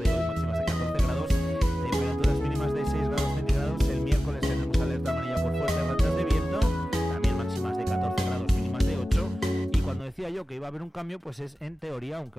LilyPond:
<<
  \new Staff \with { instrumentName = "Analog synth lead" } { \time 4/4 \key e \major \tempo 4 = 96 e''8. e''16 dis''8 cis''8 cis''8 b'8 gis'8. a'16 | gis'2 r2 | e''8. e''16 dis''8 cis''8 cis''8 b'8 gis'8. a'16 | fis'2 r2 | }
  \new Staff \with { instrumentName = "FM electric piano" } { \time 4/4 \key e \major <cis' e' gis' b'>4 r4 <cis' e' gis' b'>8 r8 <cis' e' gis' b'>8 <cis' e' gis' b'>8~ | <cis' e' gis' b'>4 r4 <cis' e' gis' b'>8 r8 <cis' e' gis' b'>8 <cis' e' gis' b'>8~ | <cis' e' gis' b'>4 r4 <cis' e' gis' b'>8 r8 <cis' e' gis' b'>8 <cis' fis' a' cis''>8~ | <cis' fis' a' cis''>4 r4 <cis' fis' a' cis''>8 r8 <cis' fis' a' cis''>8 r8 | }
  \new Staff \with { instrumentName = "FM electric piano" } { \clef bass \time 4/4 \key e \major e4. r2 cis8~ | cis4 r2 r8 e8~ | e4 r2. | r1 | }
  \new Staff \with { instrumentName = "Analog synth pad" } { \time 4/4 \key e \major << { <e b gis'>2.~ <e b gis'>8 <cis gis e'>8~ | <cis gis e'>2.~ <cis gis e'>8 <e b gis'>8~ | <e b gis'>2.~ <e b gis'>8 <a fis'>8~ | <a fis'>1 | } \\ { cis'2.~ cis'8 r8 | r2. r8 cis'8~ | cis'1~ | cis'1 | } >> }
  \new Staff \with { instrumentName = "Fretless electric bass" } { \clef bass \time 4/4 \key e \major e,8 e,8 e,8 e,8 e,8 e,8 e,8 cis,8~ | cis,8 cis,8 cis,8 cis,8 cis,8 cis,8 cis,8 e,8~ | e,8 e,8 e,8 e,8 e,8 e,8 e,8 fis,8~ | fis,8 fis,8 fis,8 fis,8 fis,8 fis,8 fis,8 fis,8 | }
  \new DrumStaff \with { instrumentName = "Drums" } \drummode { \time 4/4 <hh bd>8 hh8 <hh ss>8 <hh bd>8 <hh bd>8 <hh bd>8 <hh ss>8 <hh bd>8 | hh8 hh8 <hh ss>8 <hh bd>8 <hh bd>8 <hh bd>8 <hh ss>8 <hh bd>8 | hh8 hh8 <hh ss>8 <hh bd>8 <hh bd>8 <hh bd>8 <hh ss>8 <hh bd>8 | hh8 hh8 <hh ss>8 <hh bd>8 <hh bd>8 <hh bd>8 <hh ss>8 <hh bd>8 | }
>>